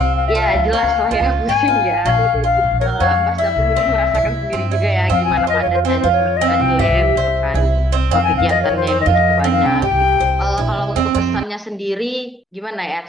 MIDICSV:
0, 0, Header, 1, 4, 480
1, 0, Start_track
1, 0, Tempo, 378788
1, 679, Time_signature, 4, 2, 24, 8
1, 14488, End_track
2, 0, Start_track
2, 0, Title_t, "Flute"
2, 0, Program_c, 0, 73
2, 0, Note_on_c, 0, 77, 80
2, 198, Note_off_c, 0, 77, 0
2, 204, Note_on_c, 0, 77, 85
2, 339, Note_off_c, 0, 77, 0
2, 346, Note_on_c, 0, 76, 76
2, 421, Note_off_c, 0, 76, 0
2, 519, Note_on_c, 0, 76, 74
2, 818, Note_off_c, 0, 76, 0
2, 927, Note_on_c, 0, 77, 82
2, 1371, Note_off_c, 0, 77, 0
2, 1881, Note_on_c, 0, 80, 112
2, 2553, Note_off_c, 0, 80, 0
2, 2592, Note_on_c, 0, 77, 99
2, 3045, Note_off_c, 0, 77, 0
2, 3090, Note_on_c, 0, 77, 90
2, 3535, Note_off_c, 0, 77, 0
2, 3555, Note_on_c, 0, 73, 81
2, 3631, Note_off_c, 0, 73, 0
2, 3806, Note_on_c, 0, 77, 93
2, 4253, Note_off_c, 0, 77, 0
2, 4271, Note_on_c, 0, 76, 87
2, 5911, Note_off_c, 0, 76, 0
2, 6485, Note_on_c, 0, 77, 97
2, 6617, Note_off_c, 0, 77, 0
2, 6640, Note_on_c, 0, 80, 91
2, 6808, Note_on_c, 0, 77, 100
2, 6827, Note_off_c, 0, 80, 0
2, 6949, Note_off_c, 0, 77, 0
2, 6957, Note_on_c, 0, 75, 98
2, 7093, Note_off_c, 0, 75, 0
2, 7125, Note_on_c, 0, 73, 85
2, 7189, Note_off_c, 0, 73, 0
2, 7269, Note_on_c, 0, 72, 93
2, 7337, Note_off_c, 0, 72, 0
2, 7432, Note_on_c, 0, 72, 84
2, 7571, Note_off_c, 0, 72, 0
2, 7596, Note_on_c, 0, 72, 82
2, 7733, Note_off_c, 0, 72, 0
2, 7758, Note_on_c, 0, 73, 82
2, 8070, Note_on_c, 0, 75, 90
2, 8089, Note_off_c, 0, 73, 0
2, 8212, Note_on_c, 0, 77, 90
2, 8231, Note_off_c, 0, 75, 0
2, 8382, Note_on_c, 0, 79, 92
2, 8401, Note_off_c, 0, 77, 0
2, 8619, Note_on_c, 0, 76, 89
2, 8638, Note_off_c, 0, 79, 0
2, 9573, Note_off_c, 0, 76, 0
2, 10299, Note_on_c, 0, 77, 96
2, 10428, Note_off_c, 0, 77, 0
2, 10436, Note_on_c, 0, 80, 98
2, 10589, Note_off_c, 0, 80, 0
2, 10604, Note_on_c, 0, 77, 90
2, 10754, Note_off_c, 0, 77, 0
2, 10771, Note_on_c, 0, 75, 90
2, 10917, Note_off_c, 0, 75, 0
2, 10929, Note_on_c, 0, 73, 90
2, 11076, Note_off_c, 0, 73, 0
2, 11109, Note_on_c, 0, 72, 84
2, 11247, Note_off_c, 0, 72, 0
2, 11269, Note_on_c, 0, 72, 84
2, 11407, Note_off_c, 0, 72, 0
2, 11416, Note_on_c, 0, 75, 92
2, 11485, Note_off_c, 0, 75, 0
2, 11573, Note_on_c, 0, 75, 89
2, 11906, Note_on_c, 0, 77, 90
2, 11925, Note_off_c, 0, 75, 0
2, 12055, Note_off_c, 0, 77, 0
2, 12062, Note_on_c, 0, 77, 95
2, 12241, Note_on_c, 0, 79, 89
2, 12260, Note_off_c, 0, 77, 0
2, 12446, Note_off_c, 0, 79, 0
2, 12454, Note_on_c, 0, 79, 98
2, 13356, Note_off_c, 0, 79, 0
2, 14488, End_track
3, 0, Start_track
3, 0, Title_t, "Cuban tres"
3, 0, Program_c, 1, 25
3, 0, Note_on_c, 1, 60, 74
3, 427, Note_off_c, 1, 60, 0
3, 443, Note_on_c, 1, 65, 68
3, 908, Note_off_c, 1, 65, 0
3, 925, Note_on_c, 1, 61, 72
3, 1389, Note_off_c, 1, 61, 0
3, 1406, Note_on_c, 1, 65, 71
3, 1871, Note_off_c, 1, 65, 0
3, 1885, Note_on_c, 1, 61, 65
3, 2117, Note_off_c, 1, 61, 0
3, 2125, Note_on_c, 1, 65, 66
3, 2591, Note_off_c, 1, 65, 0
3, 2604, Note_on_c, 1, 61, 80
3, 3071, Note_off_c, 1, 61, 0
3, 3088, Note_on_c, 1, 65, 60
3, 3553, Note_off_c, 1, 65, 0
3, 3564, Note_on_c, 1, 70, 56
3, 3799, Note_off_c, 1, 70, 0
3, 3807, Note_on_c, 1, 61, 75
3, 4273, Note_off_c, 1, 61, 0
3, 4288, Note_on_c, 1, 64, 70
3, 4754, Note_off_c, 1, 64, 0
3, 4770, Note_on_c, 1, 60, 70
3, 5236, Note_off_c, 1, 60, 0
3, 5254, Note_on_c, 1, 64, 59
3, 5718, Note_off_c, 1, 64, 0
3, 5738, Note_on_c, 1, 60, 70
3, 5967, Note_off_c, 1, 60, 0
3, 5974, Note_on_c, 1, 64, 61
3, 6438, Note_off_c, 1, 64, 0
3, 6457, Note_on_c, 1, 60, 76
3, 6919, Note_off_c, 1, 60, 0
3, 6932, Note_on_c, 1, 65, 61
3, 7396, Note_off_c, 1, 65, 0
3, 7410, Note_on_c, 1, 60, 72
3, 7642, Note_off_c, 1, 60, 0
3, 7649, Note_on_c, 1, 65, 69
3, 8115, Note_off_c, 1, 65, 0
3, 8127, Note_on_c, 1, 60, 95
3, 8594, Note_off_c, 1, 60, 0
3, 8607, Note_on_c, 1, 67, 76
3, 9073, Note_off_c, 1, 67, 0
3, 9088, Note_on_c, 1, 72, 75
3, 9553, Note_off_c, 1, 72, 0
3, 9571, Note_on_c, 1, 64, 69
3, 10035, Note_off_c, 1, 64, 0
3, 10042, Note_on_c, 1, 60, 88
3, 10266, Note_off_c, 1, 60, 0
3, 10282, Note_on_c, 1, 60, 91
3, 10749, Note_off_c, 1, 60, 0
3, 10761, Note_on_c, 1, 65, 65
3, 11228, Note_off_c, 1, 65, 0
3, 11243, Note_on_c, 1, 60, 72
3, 11475, Note_off_c, 1, 60, 0
3, 11480, Note_on_c, 1, 65, 69
3, 11947, Note_off_c, 1, 65, 0
3, 11962, Note_on_c, 1, 60, 92
3, 12428, Note_off_c, 1, 60, 0
3, 12446, Note_on_c, 1, 67, 70
3, 12909, Note_off_c, 1, 67, 0
3, 12931, Note_on_c, 1, 72, 67
3, 13392, Note_off_c, 1, 72, 0
3, 13402, Note_on_c, 1, 64, 65
3, 13867, Note_off_c, 1, 64, 0
3, 13888, Note_on_c, 1, 60, 90
3, 14109, Note_off_c, 1, 60, 0
3, 14124, Note_on_c, 1, 60, 88
3, 14488, Note_off_c, 1, 60, 0
3, 14488, End_track
4, 0, Start_track
4, 0, Title_t, "Upright bass"
4, 0, Program_c, 2, 32
4, 0, Note_on_c, 2, 36, 87
4, 634, Note_off_c, 2, 36, 0
4, 676, Note_on_c, 2, 37, 86
4, 907, Note_off_c, 2, 37, 0
4, 1043, Note_on_c, 2, 37, 81
4, 1385, Note_off_c, 2, 37, 0
4, 1396, Note_on_c, 2, 37, 72
4, 1513, Note_off_c, 2, 37, 0
4, 1518, Note_on_c, 2, 37, 84
4, 1749, Note_off_c, 2, 37, 0
4, 1874, Note_on_c, 2, 32, 74
4, 2564, Note_off_c, 2, 32, 0
4, 2595, Note_on_c, 2, 34, 84
4, 2828, Note_off_c, 2, 34, 0
4, 2955, Note_on_c, 2, 34, 75
4, 3303, Note_off_c, 2, 34, 0
4, 3315, Note_on_c, 2, 34, 77
4, 3427, Note_off_c, 2, 34, 0
4, 3434, Note_on_c, 2, 34, 75
4, 3668, Note_off_c, 2, 34, 0
4, 3798, Note_on_c, 2, 41, 77
4, 4488, Note_off_c, 2, 41, 0
4, 4512, Note_on_c, 2, 36, 94
4, 4748, Note_off_c, 2, 36, 0
4, 4888, Note_on_c, 2, 36, 75
4, 5231, Note_off_c, 2, 36, 0
4, 5241, Note_on_c, 2, 36, 77
4, 5359, Note_off_c, 2, 36, 0
4, 5367, Note_on_c, 2, 36, 83
4, 5596, Note_off_c, 2, 36, 0
4, 5727, Note_on_c, 2, 43, 82
4, 6413, Note_off_c, 2, 43, 0
4, 6452, Note_on_c, 2, 41, 88
4, 6679, Note_off_c, 2, 41, 0
4, 6690, Note_on_c, 2, 36, 68
4, 6800, Note_off_c, 2, 36, 0
4, 6807, Note_on_c, 2, 41, 81
4, 7151, Note_off_c, 2, 41, 0
4, 7165, Note_on_c, 2, 41, 78
4, 7623, Note_off_c, 2, 41, 0
4, 7645, Note_on_c, 2, 41, 93
4, 8331, Note_off_c, 2, 41, 0
4, 8358, Note_on_c, 2, 36, 97
4, 8591, Note_off_c, 2, 36, 0
4, 8601, Note_on_c, 2, 43, 81
4, 8711, Note_off_c, 2, 43, 0
4, 8719, Note_on_c, 2, 36, 101
4, 9065, Note_off_c, 2, 36, 0
4, 9072, Note_on_c, 2, 36, 82
4, 9535, Note_off_c, 2, 36, 0
4, 9557, Note_on_c, 2, 36, 103
4, 10245, Note_off_c, 2, 36, 0
4, 10281, Note_on_c, 2, 41, 101
4, 10511, Note_off_c, 2, 41, 0
4, 10527, Note_on_c, 2, 36, 73
4, 10634, Note_off_c, 2, 36, 0
4, 10642, Note_on_c, 2, 41, 103
4, 10986, Note_off_c, 2, 41, 0
4, 11003, Note_on_c, 2, 41, 80
4, 11459, Note_off_c, 2, 41, 0
4, 11483, Note_on_c, 2, 41, 106
4, 12167, Note_off_c, 2, 41, 0
4, 12207, Note_on_c, 2, 36, 98
4, 12429, Note_off_c, 2, 36, 0
4, 12436, Note_on_c, 2, 43, 84
4, 12553, Note_off_c, 2, 43, 0
4, 12562, Note_on_c, 2, 36, 92
4, 12904, Note_off_c, 2, 36, 0
4, 12922, Note_on_c, 2, 36, 91
4, 13377, Note_off_c, 2, 36, 0
4, 13407, Note_on_c, 2, 34, 80
4, 13620, Note_off_c, 2, 34, 0
4, 13638, Note_on_c, 2, 36, 79
4, 13855, Note_off_c, 2, 36, 0
4, 13879, Note_on_c, 2, 40, 82
4, 14095, Note_off_c, 2, 40, 0
4, 14124, Note_on_c, 2, 41, 91
4, 14350, Note_off_c, 2, 41, 0
4, 14368, Note_on_c, 2, 36, 70
4, 14473, Note_off_c, 2, 36, 0
4, 14488, End_track
0, 0, End_of_file